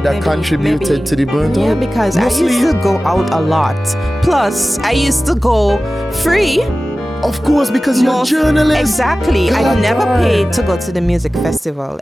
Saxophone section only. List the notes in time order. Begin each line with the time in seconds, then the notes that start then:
Already playing: F3 A#3 C#4 G4
1.27 F3 A#3 C#4 G4
1.40 G3 C4 D#4 A#4
2.13 A#3 D#4 G4 C5
2.27 A#3 D#4 G4 D5
2.51 D5
2.57 C4 G4 A#4 D#5
3.01 A#3 D#4 G4 C5
3.15 B3 F4 G#4 D5
3.46 G#3 D4 F4 C5
3.60 G#3 D4 F4 B4
4.77 F3 B3 D4 G4
4.92 G3 D4 D#4 A#4
5.67 A#3 D#4 G4 C5
5.81 A#3 E4 G4 C#5
6.11 G3 C#4 E4 A4
6.24 G3 C#4 E4 A#4
6.53 G3 C#4 E4 A4
6.67 F3 C4 D4 G#4
6.96 G#3 D4 F4 A#4
7.41 F3 D#4 A#4 B4
8.43 D#3 A#3 C4 G4
8.78 G#4
8.83 G4
8.93 F4
9.05 G4
9.19 G3 C4 D#4 A#4
9.64 A#3 D#4 G4 C5
10.20 A#3 D#4 G4 D5
10.50 G#3 D#4 F4 C5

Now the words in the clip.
that Maybe- contributed maybe. to the burnt yeah, out. because I used to go out a lot. Plus, I used to go free. Of course, because you're a journalist. Exactly. God I've never darn. paid to go to the music festival